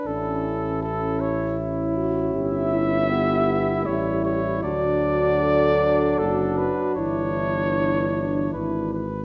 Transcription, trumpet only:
0.06 0.82 A4 medium
0.82 1.22 A4 medium
1.21 1.58 C#5 medium
2.33 3.87 E5 loud
3.86 4.24 C#5 medium
4.25 4.63 C#5 medium
4.63 6.20 D5 medium
6.18 6.59 A4 medium
6.57 6.95 B4 medium
6.95 8.50 C#5 medium
8.53 8.93 B4 medium
8.94 9.23 B4 medium

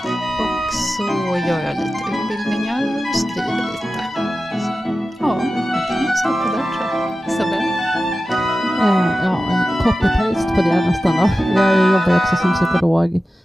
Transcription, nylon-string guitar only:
0.03 0.12 B2 medium
0.03 0.13 F#3 medium
0.03 0.13 B3 medium
0.03 0.13 D#4 medium
0.03 0.13 F#4 medium
0.38 0.55 B2 soft
0.38 0.55 F#3 soft
0.38 0.55 B3 medium
0.38 0.56 D#4 soft
0.38 0.56 F#4 medium
0.72 0.89 B2 soft
0.72 0.90 F#3 medium
0.72 0.90 B3 soft
0.72 0.90 D#4 soft
0.72 0.90 F#4 medium
1.07 1.16 C3 medium
1.07 1.17 E3 medium
1.07 1.17 G3 medium
1.07 1.17 D4 medium
1.07 1.17 E4 medium
1.42 1.59 C3 medium
1.42 1.59 E3 medium
1.42 1.59 G3 medium
1.42 1.59 D4 medium
1.42 1.60 E4 medium
1.76 1.94 C3 soft
1.76 1.94 E3 medium
1.76 1.94 G3 medium
1.76 1.94 D4 medium
1.76 1.94 E4 medium
2.10 2.20 C#3 medium
2.10 2.20 E3 medium
2.10 2.20 A3 medium
2.10 2.20 C#4 medium
2.10 2.20 G#4 medium
2.44 2.62 C#3 soft
2.44 2.62 E3 medium
2.44 2.62 A3 medium
2.44 2.62 C#4 medium
2.44 2.62 G#4 medium
2.79 2.96 C#3 medium
2.79 2.97 E3 medium
2.79 2.97 A3 soft
2.79 2.97 C#4 medium
2.79 2.97 G#4 medium
3.13 3.22 B2 medium
3.13 3.23 E3 medium
3.13 3.23 G#3 medium
3.13 3.23 B3 medium
3.13 3.23 E4 medium
3.47 3.65 B2 medium
3.47 3.65 E3 medium
3.47 3.65 G#3 medium
3.47 3.65 B3 medium
3.47 3.65 E4 medium
3.81 3.99 B2 medium
3.81 3.99 D#3 soft
3.81 3.99 A3 medium
3.81 3.99 B3 medium
3.81 3.99 F#4 medium
4.16 4.25 B2 medium
4.16 4.25 E3 medium
4.16 4.25 G#3 medium
4.16 4.25 B3 medium
4.16 4.26 E4 medium
4.50 4.68 B2 soft
4.50 4.68 E3 medium
4.50 4.68 G#3 medium
4.50 4.68 B3 soft
4.50 4.68 E4 medium
4.84 5.02 B2 soft
4.84 5.02 E3 soft
4.84 5.02 G#3 medium
4.84 5.03 B3 medium
4.84 5.03 E4 medium
5.19 5.53 B2 medium
5.19 5.54 E3 medium
5.19 5.54 G3 medium
5.19 5.54 B3 medium
5.19 5.54 F#4 medium
5.54 5.72 B2 medium
5.54 5.72 E3 medium
5.54 5.72 G3 medium
5.54 5.72 B3 medium
5.54 5.72 F#4 medium
5.88 6.06 B2 medium
5.88 6.06 E3 medium
5.88 6.06 G3 medium
5.88 6.06 B3 medium
5.88 6.06 F#4 medium
6.23 6.56 C3 medium
6.23 6.56 E3 medium
6.23 6.56 G3 medium
6.23 6.56 C4 medium
6.23 6.57 E4 medium
6.57 6.74 C3 medium
6.57 6.74 E3 medium
6.57 6.74 G3 medium
6.57 6.75 C4 medium
6.57 6.75 E4 medium
6.91 7.08 C3 medium
6.91 7.09 E3 medium
6.91 7.09 G3 medium
6.91 7.09 C4 medium
6.91 7.09 E4 medium
7.26 7.58 E3 medium
7.26 7.59 G3 medium
7.26 7.59 C4 medium
7.26 7.60 E4 medium
7.60 7.77 E3 medium
7.60 7.77 G3 medium
7.60 7.77 C4 medium
7.60 7.77 E4 medium
7.93 8.11 E3 medium
7.93 8.11 G3 medium
7.93 8.12 C4 medium
7.93 8.12 E4 medium
8.28 8.61 B2 medium
8.28 8.61 F#3 medium
8.28 8.61 B3 medium
8.28 8.62 D#4 medium
8.28 8.62 F#4 medium
8.62 8.80 B2 medium
8.62 8.80 F#3 medium
8.62 8.80 B3 medium
8.62 8.80 D#4 medium
8.62 8.80 F#4 medium
8.96 9.14 B2 medium
8.96 9.14 F#3 medium
8.96 9.14 B3 medium
8.96 9.14 D#4 medium
8.96 9.15 F#4 medium
9.30 9.64 B2 medium
9.30 9.64 D3 medium
9.30 9.65 B3 medium
9.30 9.65 D4 medium
9.30 9.65 F#4 medium
9.65 9.83 B2 medium
9.65 9.83 D3 medium
9.65 9.83 B3 medium
9.65 9.83 D4 medium
9.65 9.84 F#4 medium
9.99 10.17 B2 medium
9.99 10.17 D3 medium
9.99 10.17 B3 medium
9.99 10.17 D4 medium
9.99 10.17 F#4 medium
10.33 10.68 B2 medium
10.33 10.68 E3 medium
10.33 10.68 G3 medium
10.33 10.68 B3 medium
10.33 10.69 E4 medium
10.69 10.86 B2 medium
10.69 10.86 E3 medium
10.69 10.86 G3 medium
10.69 10.86 B3 medium
10.69 10.87 E4 medium
11.03 11.20 B2 medium
11.03 11.20 E3 medium
11.03 11.20 G3 medium
11.03 11.20 B3 medium
11.03 11.21 E4 medium
11.37 11.70 B2 medium
11.37 11.70 F#3 medium
11.37 11.71 B3 medium
11.37 11.71 D#4 medium
11.37 11.71 F#4 medium
11.71 11.88 B2 medium
11.71 11.89 F#3 medium
11.71 11.89 B3 medium
11.71 11.89 D#4 medium
11.71 11.89 F#4 medium
12.06 12.23 B2 medium
12.06 12.23 F#3 medium
12.06 12.23 B3 medium
12.06 12.23 D#4 medium
12.06 12.23 F#4 medium
12.40 12.51 E3 medium
12.40 12.51 G3 medium
12.40 12.51 B3 medium
12.74 12.81 E3 medium
12.74 12.81 G3 medium
12.74 12.81 B3 medium

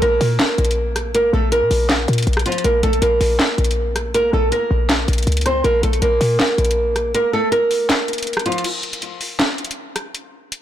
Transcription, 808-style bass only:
0.02 0.20 A#1 loud
0.21 0.39 A#2 loud
0.58 1.16 A#1 loud
1.14 1.26 A1 loud
1.24 1.33 A#1 loud
1.33 1.63 A#1 loud
1.62 1.70 A#2 loud
1.71 2.07 A#1 loud
2.08 2.26 A#2 loud
2.27 2.45 A#1 loud
2.64 2.82 A#1 loud
2.83 3.01 A#1 loud
3.02 3.20 A#1 loud
3.21 3.39 A#1 loud
3.58 4.30 A#1 loud
4.33 4.51 A#1 loud
4.71 5.07 A#1 loud
5.08 5.26 A#1 loud
5.27 5.63 C#2 loud
5.64 5.82 A#1 loud
5.83 6.01 A#1 loud
6.02 6.20 A#1 loud
6.21 6.39 A#2 loud
6.58 7.14 A#1 loud

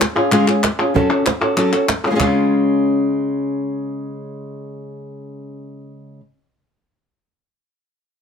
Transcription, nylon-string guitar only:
0.00 muted nylon-string guitar stroke medium
0.16 0.31 C#4 medium
0.16 0.32 F4 medium
0.16 0.31 G#4 medium
0.31 0.47 C#3 medium
0.31 0.47 G#3 loud
0.31 0.48 C#4 loud
0.31 0.47 F4 loud
0.31 0.46 G#4 loud
0.48 0.63 C#4 medium
0.48 0.63 F4 medium
0.48 0.63 G#4 medium
0.64 muted nylon-string guitar stroke medium
0.79 0.94 C#4 soft
0.79 0.95 F4 medium
0.79 0.94 G#4 medium
0.94 1.10 F#3 medium
0.94 1.10 C#4 medium
0.94 1.10 F#4 medium
0.94 1.09 A4 loud
1.10 1.25 C#4 medium
1.10 1.25 F#4 medium
1.10 1.25 A4 medium
1.26 muted nylon-string guitar stroke medium
1.41 1.56 C#4 medium
1.41 1.57 F#4 medium
1.41 1.56 A4 medium
1.57 1.72 F#3 loud
1.57 1.72 C#4 medium
1.57 1.73 F#4 medium
1.57 1.71 A4 loud
1.73 1.87 C#4 soft
1.73 1.87 F#4 medium
1.73 1.88 A4 medium
1.88 muted nylon-string guitar stroke medium
2.04 2.09 G#3 medium
2.04 2.08 C#4 soft
2.04 2.10 F4 medium
2.04 2.07 F#4 medium
2.04 2.11 G#4 medium
2.04 2.07 A4 medium
2.11 2.14 G#3 medium
2.11 2.14 C#4 medium
2.11 2.15 F4 medium
2.11 2.15 G#4 medium
2.15 2.19 G#3 medium
2.15 2.19 C#4 medium
2.15 2.19 F4 medium
2.15 2.19 G#4 medium
2.20 6.20 C#3 medium
2.20 6.20 G#3 medium
2.20 6.20 C#4 medium
2.20 6.20 F4 loud
2.20 6.20 G#4 medium

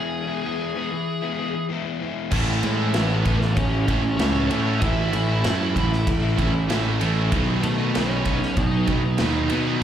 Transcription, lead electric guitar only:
0.00 1.66 G#4 medium
0.00 1.66 G#5 medium
2.64 2.93 G#3 medium
2.64 2.96 G#4 medium
2.94 3.53 B3 medium
2.94 3.43 B4 loud
3.43 3.54 A4 loud
3.55 4.15 C#4 medium
3.55 4.15 C#5 loud
4.16 4.47 C#4 medium
4.16 4.46 C#5 loud
4.47 4.78 C#4 medium
4.47 4.81 C#5 loud
4.79 6.65 E4 medium
4.79 6.64 E5 loud
7.63 7.93 A3 medium
7.63 7.92 A4 medium
7.94 8.53 C#4 medium
7.94 8.57 C#5 loud
8.57 9.83 D#4 medium
8.57 9.83 D#5 loud

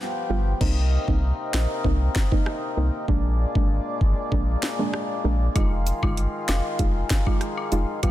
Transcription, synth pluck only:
0.00 0.26 G3 medium
0.00 0.27 B3 medium
0.00 0.27 F4 medium
0.30 0.58 G3 medium
0.30 0.59 B3 medium
0.30 0.59 F4 medium
0.60 1.04 A#3 medium
0.60 1.04 C4 medium
0.60 1.04 D#4 loud
1.08 1.25 A#3 medium
1.08 1.25 C4 medium
1.08 1.26 D#4 medium
1.84 2.03 A#3 medium
1.84 2.03 C4 medium
1.84 2.04 D#4 loud
2.32 2.49 A#3 medium
2.32 2.49 C4 medium
2.32 2.49 D#4 medium
2.77 2.96 A#3 medium
2.77 2.96 C4 medium
2.77 2.96 D#4 medium
3.08 3.51 G#3 medium
3.08 3.52 A#3 medium
3.08 3.52 D4 loud
3.55 3.73 G#3 medium
3.55 3.73 A#3 medium
3.55 3.73 D4 medium
4.32 4.51 G#3 medium
4.32 4.51 A#3 medium
4.32 4.51 D4 loud
4.79 5.21 G#3 medium
4.79 5.21 A#3 medium
4.79 5.21 D4 medium
5.24 5.53 G#3 medium
5.24 5.53 A#3 medium
5.24 5.53 D4 medium
5.55 5.99 G#3 loud
5.55 5.99 D#4 medium
5.55 5.99 F4 loud
6.03 6.20 G#3 medium
6.03 6.20 D#4 medium
6.03 6.20 F4 medium
6.79 6.98 G#3 medium
6.79 6.98 D#4 medium
6.79 6.98 F4 loud
7.26 7.44 G#3 medium
7.26 7.44 D#4 medium
7.26 7.44 F4 medium
7.72 7.91 G#3 medium
7.72 7.91 D#4 medium
7.72 7.91 F4 medium
8.03 8.10 G3 loud
8.03 8.10 B3 medium
8.03 8.10 F4 loud

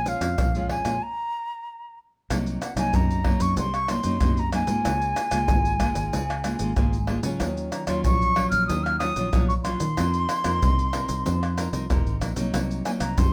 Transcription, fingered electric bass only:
0.00 0.14 A#1 medium
0.21 0.35 F2 medium
0.38 0.79 A#1 medium
0.85 0.99 A#2 medium
2.30 2.57 C2 medium
2.76 2.90 C2 medium
2.94 3.35 F#2 loud
3.41 3.55 F#2 medium
3.58 3.98 C2 loud
4.05 4.19 F#2 medium
4.22 4.63 F#2 medium
4.68 4.83 G#2 medium
4.86 5.13 C#2 medium
5.32 5.46 C#2 medium
5.49 5.90 G#1 loud
5.96 6.10 G#1 medium
6.14 6.54 C#2 medium
6.60 6.74 G#1 medium
6.77 7.18 G#1 medium
7.24 7.38 C#3 medium
7.41 7.69 D#2 loud
7.88 8.02 D#2 medium
8.05 8.46 A#1 loud
8.52 8.66 A#1 medium
8.69 9.10 D#2 loud
9.16 9.30 A#1 medium
9.34 9.75 A#1 medium
9.81 9.95 D#3 medium
9.98 10.25 F2 medium
10.45 10.59 F2 medium
10.62 11.03 C2 loud
11.10 11.23 C2 medium
11.26 11.67 F2 loud
11.73 11.87 C2 medium
11.91 12.04 F1 medium
12.07 12.21 G#1 medium
12.21 12.36 A#1 medium
12.37 12.52 C2 medium
12.54 12.81 C2 loud
13.00 13.15 C2 medium
13.18 13.32 F#2 loud

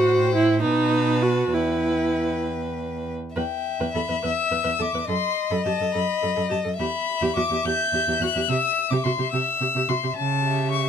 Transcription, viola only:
0.00 0.34 F#4 medium
0.35 0.61 E4 medium
0.61 1.23 D#4 medium
1.22 1.55 F#4 medium
1.54 2.45 E4 medium
3.36 3.42 B4 medium
3.80 3.86 B4 medium
3.95 4.00 A4 soft
4.08 4.14 B4 soft
4.23 4.29 B4 medium
4.51 4.57 B4 soft
4.64 4.70 B4 medium
4.79 4.85 A4 soft
4.94 5.00 B4 soft
5.08 5.14 A4 medium
5.51 5.57 A4 medium
5.65 5.71 G4 soft
5.80 5.86 A4 soft
5.94 6.00 A4 medium
6.22 6.28 A4 soft
6.36 6.42 A4 medium
6.49 6.55 G4 medium
6.64 6.70 A4 soft
6.79 6.85 G4 medium
7.22 7.27 G4 medium
7.36 7.42 F#4 soft
7.51 7.56 G4 medium
7.66 7.71 G4 medium
7.94 7.99 G4 soft
8.08 8.13 G4 medium
8.23 8.28 F#4 medium
8.36 8.42 G4 medium
8.50 8.56 G4 medium
8.92 8.98 G4 medium
9.06 9.11 F#4 medium
9.18 9.24 G4 medium
9.33 9.39 G4 medium
9.61 9.67 G4 soft
9.76 9.81 G4 medium
9.89 9.95 F#4 medium
10.03 10.09 G4 soft
10.43 10.88 G4 medium

